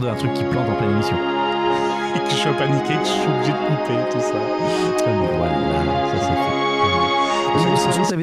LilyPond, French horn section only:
\new Staff \with { instrumentName = "French horn section" } { \time 3/4 \key des \major \tempo 4 = 68 <aes f'>2 <aes f'>4 | <aes ges'>4 <aes ges'>2 | <aes f'>4 <aes f'>2 | }